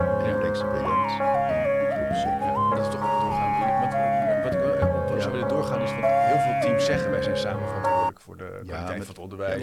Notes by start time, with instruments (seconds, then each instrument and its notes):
Already playing: tanpura C#2 C#3, bansuri C5
0.00 tabla na, tabla ge
0.10 tanpura G#2
0.30 tabla te
0.60 tabla na
0.72 tanpura C#3
0.86 bansuri C6 C#6
0.91 tabla na
1.04 bansuri A#5
1.20 bansuri G#5, tabla na
1.33 tanpura C#3, bansuri F5
1.50 bansuri D#5, tabla te
1.65 bansuri C#5
1.81 tabla te
1.92 tanpura C#2, bansuri F5
1.96 bansuri D#5, tabla te
2.11 bansuri F5, tabla ke
2.25 bansuri G5, tabla te
2.40 bansuri G#5, tabla tin
2.56 tanpura G#2, bansuri C6
2.72 tabla na
3.02 bansuri A#5, tabla na
3.19 tanpura C#3
3.31 bansuri G#5, tabla ke
3.47 tabla te
3.61 bansuri G5, tabla na
3.80 tanpura C#3
3.92 bansuri F5, tabla na
4.22 bansuri D#5, tabla te
4.37 tabla te
4.42 tanpura C#2, bansuri D#5
4.52 bansuri C#5, tabla ke
4.68 tabla te
4.82 bansuri C#5, tabla na, tabla ge
4.94 bansuri C5
5.05 tanpura G#2
5.12 tabla te
5.42 tabla na
5.67 tanpura C#3
5.73 tabla na
6.03 bansuri F5, tabla na
6.28 tanpura C#3
6.33 tabla te
6.62 bansuri C#5, tabla te
6.79 tabla te
6.89 tanpura C#2, bansuri C5
6.94 tabla ke
7.09 tabla te
7.24 tabla tin
7.51 tanpura G#2, tabla na
7.84 bansuri A#5, tabla na